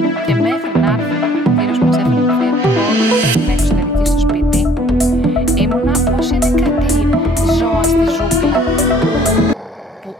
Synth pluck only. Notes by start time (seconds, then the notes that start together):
0.04 D4
0.16 E5
0.28 E4
0.40 D4
0.52 E5
0.64 E4
0.75 D4
0.87 E5
0.99 E4
1.11 D4
1.22 E5
1.34 E4
1.46 D4
1.58 E5
1.70 E4
1.82 D4
1.93 E5
2.05 E4
2.17 D4
2.29 E5
2.40 E4
2.52 D4
2.64 G4
2.76 E4
2.88 D4
3.00 E4
3.11 B4
3.23 E4
3.35 E4
3.47 D4
3.59 E5
3.71 E4
3.82 D4
3.94 E5
4.06 E4
4.18 D4
4.29 E5
4.41 E4
4.53 D4
4.65 E5
4.77 E4
4.89 D4
5.00 E5
5.12 E4
5.24 D4
5.36 E5
5.48 E4
5.60 D4
5.71 E5
5.83 E4
5.95 D4
6.07 E5
6.19 E4
6.31 D4
6.42 E5
6.54 E4
6.66 D4
6.78 E5
6.89 E4
7.01 D4
7.13 E5
7.25 E4
7.37 D4
7.49 E5
7.60 E4
7.72 D4
7.84 E5
7.96 E4
8.07 D4
8.19 E5
8.31 E4
8.43 D4
8.55 E5
8.67 E4
8.78 D4
8.90 E5
9.02 E4
9.14 D4
9.26 E5
9.38 E4
9.49 D4